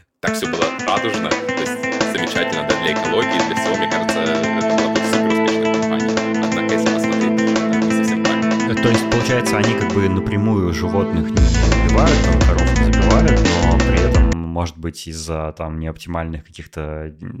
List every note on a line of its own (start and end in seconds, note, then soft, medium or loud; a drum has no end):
0.27 11.33 A3 medium
0.27 0.37 A3 medium
0.27 11.33 E4 medium
0.27 3.04 B4 medium
0.27 closed hi-hat medium
0.44 0.51 B3 medium
0.44 9.98 A4 medium
0.44 closed hi-hat medium
0.53 snare soft
0.59 0.77 C4 medium
0.59 9.98 E5 medium
0.59 6.93 A5 medium
0.59 snare loud
0.59 closed hi-hat medium
0.79 0.85 B3 medium
0.79 closed hi-hat medium
0.88 snare medium
0.97 1.12 C4 loud
0.97 closed hi-hat medium
1.14 1.24 A3 medium
1.14 snare soft
1.14 closed hi-hat medium
1.31 1.37 B3 medium
1.31 snare loud
1.31 closed hi-hat medium
1.49 1.63 C4 loud
1.49 closed hi-hat medium
1.57 snare soft
1.66 1.72 B3 medium
1.66 closed hi-hat medium
1.83 1.98 C4 medium
1.83 closed hi-hat medium
1.92 snare soft
2.01 2.11 A3 medium
2.01 snare loud
2.01 closed hi-hat medium
2.18 2.24 B3 medium
2.18 closed hi-hat medium
2.27 snare soft
2.35 2.50 C4 loud
2.35 closed hi-hat medium
2.53 2.59 B3 medium
2.53 closed hi-hat medium
2.70 2.85 C4 loud
2.70 snare loud
2.70 closed hi-hat medium
2.87 2.97 A3 medium
2.87 closed hi-hat medium
2.96 snare soft
3.05 3.11 B3 medium
3.05 5.81 E5 medium
3.05 closed hi-hat medium
3.22 3.37 C4 medium
3.22 closed hi-hat medium
3.31 snare soft
3.40 3.45 B3 medium
3.40 snare loud
3.40 closed hi-hat medium
3.57 3.72 C4 medium
3.57 closed hi-hat medium
3.66 snare medium
3.74 3.84 A3 medium
3.74 closed hi-hat medium
3.92 3.97 B3 medium
3.92 snare soft
3.92 closed hi-hat medium
4.09 4.24 C4 loud
4.09 snare loud
4.09 closed hi-hat medium
4.26 4.32 B3 medium
4.26 closed hi-hat medium
4.35 snare soft
4.43 4.58 C4 loud
4.43 closed hi-hat medium
4.61 4.71 A3 medium
4.61 closed hi-hat medium
4.70 snare soft
4.78 4.84 B3 medium
4.78 snare loud
4.78 closed hi-hat medium
4.96 5.10 C4 medium
4.96 snare loud
4.96 closed hi-hat medium
5.04 snare soft
5.13 5.19 B3 medium
5.13 snare loud
5.13 closed hi-hat medium
5.30 5.45 E4 loud
5.30 closed hi-hat medium
5.48 5.57 E4 medium
5.48 snare loud
5.48 closed hi-hat medium
5.65 5.80 E4 medium
5.65 closed hi-hat medium
5.74 snare soft
5.82 5.92 A3 medium
5.82 8.59 B4 medium
5.82 closed hi-hat medium
6.00 6.06 B3 medium
6.00 closed hi-hat medium
6.08 snare soft
6.17 6.32 C4 medium
6.17 snare loud
6.17 closed hi-hat medium
6.34 6.40 B3 medium
6.34 closed hi-hat medium
6.43 snare medium
6.52 6.67 C4 loud
6.52 closed hi-hat medium
6.69 6.79 A3 medium
6.69 snare soft
6.69 closed hi-hat medium
6.82 9.98 B5 medium
6.82 snare loud
6.82 closed hi-hat medium
6.86 6.92 B3 medium
7.04 7.19 C4 loud
7.04 closed hi-hat medium
7.12 snare soft
7.21 7.27 B3 medium
7.21 closed hi-hat medium
7.38 7.53 C4 loud
7.38 closed hi-hat medium
7.47 snare soft
7.56 7.66 A3 medium
7.56 snare loud
7.56 closed hi-hat medium
7.73 7.79 B3 medium
7.73 closed hi-hat medium
7.82 snare soft
7.90 8.05 C4 loud
7.90 closed hi-hat medium
8.08 8.14 B3 medium
8.08 closed hi-hat medium
8.25 8.40 C4 loud
8.25 snare loud
8.25 closed hi-hat medium
8.42 8.52 A3 medium
8.42 closed hi-hat medium
8.51 snare medium
8.60 8.66 B3 medium
8.60 11.36 G4 medium
8.60 closed hi-hat medium
8.77 8.92 C4 medium
8.77 closed hi-hat medium
8.86 snare soft
8.94 9.00 B3 medium
8.94 snare loud
8.94 closed hi-hat medium
9.12 9.26 C4 medium
9.12 snare loud
9.12 closed hi-hat medium
9.20 snare medium
9.29 9.39 A3 medium
9.29 closed hi-hat medium
9.46 9.52 B3 medium
9.46 snare soft
9.46 closed hi-hat medium
9.64 9.79 C4 loud
9.64 snare loud
9.64 closed hi-hat medium
9.81 9.87 B3 medium
9.81 closed hi-hat medium
9.90 snare soft
10.68 swell medium
11.37 11.88 A1 loud
11.37 14.33 A3 medium
11.37 11.47 A3 medium
11.37 14.33 E4 medium
11.37 14.33 B4 medium
11.37 kick loud
11.37 closed hi-hat medium
11.37 crash medium
11.54 11.60 B3 medium
11.54 closed hi-hat medium
11.63 14.33 A5 medium
11.63 snare soft
11.72 11.87 C4 loud
11.72 snare loud
11.72 closed hi-hat medium
11.72 closed hi-hat loud
11.89 12.22 A1 medium
11.89 11.95 B3 medium
11.89 closed hi-hat medium
11.98 snare medium
12.06 12.21 C4 loud
12.06 snare loud
12.06 closed hi-hat loud
12.06 closed hi-hat medium
12.15 closed hi-hat soft
12.24 12.74 B1 loud
12.24 12.34 A3 medium
12.24 snare medium
12.24 closed hi-hat medium
12.32 closed hi-hat soft
12.41 12.47 B3 medium
12.41 kick loud
12.41 snare loud
12.41 closed hi-hat medium
12.41 closed hi-hat loud
12.58 12.73 C4 loud
12.58 closed hi-hat medium
12.67 snare soft
12.76 13.26 A1 medium
12.76 12.82 B3 medium
12.76 closed hi-hat medium
12.93 13.08 C4 loud
12.93 closed hi-hat medium
13.02 snare soft
13.10 13.20 A3 medium
13.10 snare loud
13.10 closed hi-hat medium
13.10 closed hi-hat loud
13.19 closed hi-hat soft
13.28 13.44 A1 loud
13.28 13.34 B3 medium
13.28 closed hi-hat medium
13.36 snare soft
13.45 13.60 C4 loud
13.45 snare loud
13.45 closed hi-hat medium
13.54 closed hi-hat soft
13.62 14.13 B1 loud
13.62 13.69 B3 medium
13.62 closed hi-hat medium
13.71 closed hi-hat soft
13.80 13.95 C4 loud
13.80 snare loud
13.80 closed hi-hat medium
13.97 14.07 A3 medium
13.97 snare loud
13.97 closed hi-hat medium
14.15 14.33 A1 medium
14.15 14.21 B3 medium
14.15 kick loud
14.15 closed hi-hat medium